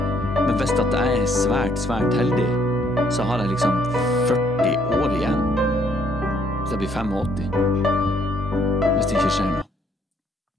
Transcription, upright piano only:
0.00 0.65 G3 soft
0.00 0.70 B3 soft
0.00 0.33 D4 medium
0.00 2.02 E4 medium
0.00 0.68 B4 medium
0.00 0.32 D5 medium
0.00 2.02 E5 medium
0.36 0.67 D4 medium
0.36 0.70 D5 medium
0.68 1.33 B3 soft
0.68 1.63 B4 medium
1.34 1.64 G3 soft
1.34 1.64 B3 soft
1.34 1.64 D4 soft
1.99 4.56 F#3 soft
1.99 2.31 B3 soft
1.99 2.97 D4 medium
2.32 2.94 B3 medium
2.32 2.99 B4 medium
2.97 3.59 D4 medium
2.97 3.60 D5 medium
3.61 3.93 D4 medium
3.61 3.92 D5 medium
3.94 4.57 B3 medium
3.94 4.62 B4 medium
4.59 4.91 E4 medium
4.59 4.93 E5 medium
4.92 5.24 D4 medium
4.92 5.60 D5 medium
5.25 7.50 E3 soft
5.25 7.50 A3 soft
5.25 7.50 D4 soft
5.57 6.20 C4 medium
5.57 6.25 C5 medium
6.22 7.18 G3 soft
6.22 7.17 G4 medium
7.53 8.50 G3 soft
7.53 7.62 B3 medium
7.53 7.86 D4 medium
7.53 7.60 B4 medium
7.85 8.51 D4 medium
7.85 8.86 D5 medium
8.52 8.81 G3 soft
8.52 8.81 B3 soft
8.52 8.81 D4 soft
8.82 9.15 E4 medium
8.82 9.17 E5 medium
9.15 9.62 D4 medium
9.15 9.62 D5 medium

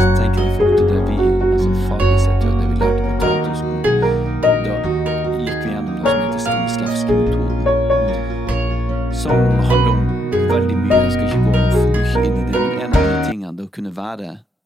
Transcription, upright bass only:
0.00 0.56 F#1 medium
0.60 0.77 F#1 medium
0.78 1.96 F#1 medium
2.00 3.18 F#1 medium
3.22 3.80 D#2 medium
3.84 4.39 B1 medium
4.43 4.80 A#1 medium
4.84 6.05 D#2 medium
6.05 7.05 A#1 medium
7.09 7.25 A#1 medium
7.26 8.44 A#1 medium
8.48 9.25 A#1 medium
9.29 10.06 B1 loud
10.32 10.87 F#2 medium
10.91 11.28 F#1 medium
11.31 12.49 B1 loud
12.93 13.32 D#2 medium

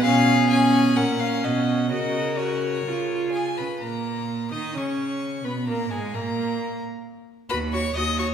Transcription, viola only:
0.05 0.49 C#4 medium
0.50 0.96 C#4 medium
0.97 1.89 C#4 medium
1.91 2.38 F#4 medium
2.38 2.89 F#4 medium
2.87 3.62 F4 medium
3.81 4.48 A#3 medium
4.52 4.75 D#4 medium
4.76 5.43 C#4 medium
5.45 5.53 B3 medium
5.68 5.90 A#3 medium
5.91 6.16 G#3 medium
6.15 6.82 A#3 medium
7.50 7.58 F#4 medium
7.74 7.82 F#4 medium
7.96 8.04 F#4 medium
8.18 8.26 F#4 medium

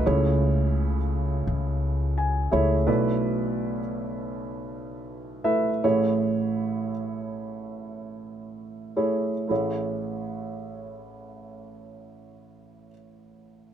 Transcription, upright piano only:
0.06 2.84 C#2 medium
0.06 2.84 C#3 medium
0.06 0.97 A3 medium
0.06 0.97 E4 medium
0.06 0.97 G#4 medium
0.06 0.97 C#5 medium
2.18 2.50 G#5 medium
2.52 2.75 A3 medium
2.52 2.75 E4 medium
2.52 2.75 G#4 medium
2.52 2.75 C#5 medium
2.52 2.85 E5 soft
2.87 5.79 B1 medium
2.87 5.79 B2 medium
2.87 3.79 A3 medium
2.87 3.79 E4 medium
2.87 3.79 B4 medium
2.87 3.79 D5 medium
5.44 5.69 A3 medium
5.44 5.69 E4 medium
5.44 5.70 B4 medium
5.44 5.70 E5 medium
5.84 9.47 A1 medium
5.84 9.47 A2 medium
5.84 6.91 A3 medium
5.84 6.91 E4 medium
5.84 6.91 G#4 medium
5.84 6.91 C#5 medium
8.96 9.31 A3 medium
8.96 9.31 E4 medium
8.96 9.31 G#4 soft
8.96 9.31 C#5 medium
9.48 12.90 A1 medium
9.48 12.88 A3 medium
9.48 12.89 E4 soft
9.48 12.90 G#4 soft
9.48 12.91 C#5 medium

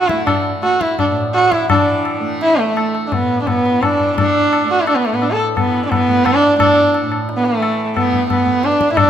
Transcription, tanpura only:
0.00 1.09 A2 medium
0.00 1.59 E3 medium
0.00 0.11 A3 medium
0.11 0.61 A3 medium
0.61 2.20 A3 medium
1.09 3.19 A2 medium
1.60 1.71 E3 medium
1.71 3.67 E3 medium
2.20 2.70 A3 medium
2.70 4.15 A3 medium
3.19 5.11 A2 medium
3.67 5.60 E3 medium
4.15 4.64 A3 medium
4.64 6.07 A3 medium
5.12 7.02 A2 medium
5.60 7.49 E3 medium
6.07 6.56 A3 medium
6.56 7.96 A3 medium
7.03 8.90 A2 medium
7.49 9.09 E3 medium
7.96 8.43 A3 medium
8.43 9.09 A3 medium
8.90 9.09 A2 medium

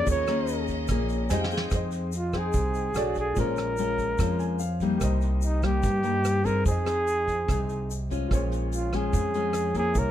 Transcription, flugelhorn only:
0.11 0.67 C#5 medium
2.17 2.40 F4 medium
2.38 3.18 G#4 medium
3.19 3.37 G#4 medium
3.40 4.78 A#4 loud
5.44 5.66 D#4 medium
5.64 6.47 G4 loud
6.45 6.66 A#4 loud
6.66 8.06 G#4 loud
8.75 8.97 F4 medium
8.95 9.76 G#4 loud
9.78 10.00 G#4 loud
9.99 10.10 A#4 loud

